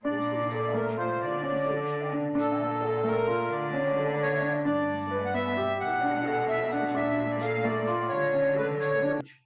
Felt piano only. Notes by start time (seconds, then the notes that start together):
0.05 D4
0.52 A4
0.74 A3
0.97 F4
1.43 C#4
1.65 A4
2.12 D4
2.35 D4
2.81 A4
3.04 A3
3.27 F4
3.73 C#4
3.96 A4
4.42 D4
4.65 D4
5.11 B4
5.34 B3
5.57 G4
6.03 D4
6.25 A4
6.73 D4
6.95 D4
7.41 A4
7.64 A3
7.87 F4
8.33 C#4
8.56 A4
9.02 D4